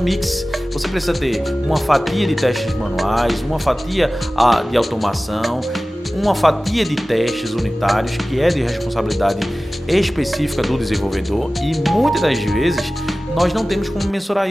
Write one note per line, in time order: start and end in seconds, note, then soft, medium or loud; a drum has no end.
0.00 1.22 F1 medium
0.11 0.23 G#4 medium
0.11 shaker soft
0.23 0.41 A#4 medium
0.23 kick loud
0.23 shaker soft
0.54 0.71 F4 medium
0.54 low woodblock medium
0.54 shaker medium
0.72 shaker soft
0.84 snare loud
0.84 shaker soft
1.03 1.32 F4 medium
1.15 kick loud
1.15 shaker medium
1.33 1.76 C#2 medium
1.33 1.45 C#5 medium
1.33 shaker soft
1.45 1.62 F4 medium
1.45 shaker soft
1.64 1.75 G#4 medium
1.76 1.97 G#1 medium
1.76 1.93 G#4 medium
1.76 kick loud
1.76 shaker medium
1.94 2.06 F4 medium
1.94 shaker soft
2.06 2.60 G#1 medium
2.06 2.24 A#4 loud
2.06 cross-stick medium
2.06 snare loud
2.06 shaker soft
2.25 cross-stick medium
2.38 cross-stick medium
2.38 shaker medium
2.55 2.67 C#5 medium
2.55 cross-stick medium
2.55 shaker soft
2.68 4.44 F1 medium
2.68 2.84 D#4 medium
2.68 kick loud
2.68 shaker soft
2.86 2.98 F4 medium
2.98 3.16 G#4 medium
2.98 low woodblock medium
2.98 shaker medium
3.17 shaker soft
3.29 3.46 D#4 medium
3.29 snare medium
3.29 shaker soft
3.60 kick loud
3.60 shaker medium
3.77 4.07 D#4 medium
3.77 shaker soft
3.91 shaker soft
4.08 4.20 C5 medium
4.21 4.37 D#4 medium
4.21 kick medium
4.21 shaker medium
4.39 4.51 F4 medium
4.39 shaker soft
4.52 6.12 F2 medium
4.52 4.69 G#4 medium
4.52 snare loud
4.52 shaker soft
4.70 kick medium
4.82 4.99 D#4 medium
4.82 shaker medium
5.01 shaker soft
5.13 kick loud
5.13 shaker soft
5.31 5.60 D#4 medium
5.44 low woodblock medium
5.44 shaker medium
5.62 5.73 C5 medium
5.62 shaker soft
5.74 5.90 D#4 medium
5.74 snare loud
5.74 shaker soft
5.92 6.04 F4 medium
6.05 6.22 G#4 medium
6.05 kick loud
6.05 shaker medium
6.23 7.50 G#1 medium
6.23 shaker soft
6.35 6.53 D#4 medium
6.35 shaker soft
6.66 kick loud
6.66 shaker medium
6.85 7.13 D#4 medium
6.85 shaker soft
6.97 snare loud
6.97 shaker soft
7.15 7.26 C5 medium
7.28 7.44 D#4 medium
7.28 shaker medium
7.46 7.58 F4 medium
7.46 shaker soft
7.58 9.34 A#1 medium
7.58 7.75 A#4 medium
7.58 kick loud
7.58 shaker soft
7.89 8.06 F4 medium
7.89 low woodblock medium
7.89 shaker medium
8.07 shaker soft
8.20 snare loud
8.20 shaker soft
8.38 8.66 F4 medium
8.50 kick medium
8.50 shaker medium
8.68 8.80 C#5 medium
8.68 shaker soft
8.80 8.97 F4 medium
8.80 shaker soft
8.98 9.11 G#4 medium
9.11 9.28 A#4 medium
9.11 kick loud
9.11 shaker medium
9.29 shaker soft
9.42 11.02 F1 medium
9.42 9.59 F4 medium
9.42 snare loud
9.42 shaker soft
9.60 kick medium
9.72 shaker medium
9.90 10.19 F4 medium
9.90 shaker soft
10.03 kick loud
10.03 shaker soft
10.21 10.33 C#5 medium
10.33 10.50 F4 medium
10.33 low woodblock medium
10.33 shaker medium
10.51 10.63 G#4 medium
10.51 shaker soft
10.64 10.81 A#4 medium
10.64 snare medium
10.64 shaker soft
10.94 11.12 F4 medium
10.94 kick loud
10.94 shaker medium
11.12 11.56 C#2 medium
11.12 shaker soft
11.25 shaker soft
11.43 11.55 F4 medium
11.55 11.77 G#1 medium
11.55 11.73 F5 medium
11.55 kick loud
11.55 shaker medium
11.73 11.85 A#4 medium
11.73 shaker soft
11.86 12.40 G#1 medium
11.86 12.03 G#5 loud
11.86 snare loud
11.86 shaker soft
12.04 12.16 A#5 loud
12.16 12.34 G#4 medium
12.16 shaker medium
12.34 shaker soft
12.47 14.10 F1 medium
12.47 12.65 D#4 medium
12.47 kick loud
12.47 shaker soft
12.78 low woodblock medium
12.78 shaker medium
12.96 13.25 D#4 medium
12.96 shaker soft
13.08 snare medium
13.08 shaker soft
13.27 13.39 C5 medium
13.39 13.56 D#4 medium
13.39 kick loud
13.39 shaker medium
13.57 13.70 F4 medium
13.57 shaker soft
13.70 13.87 G#4 medium
13.70 shaker soft
14.00 14.10 D#4 medium
14.00 kick loud
14.00 shaker medium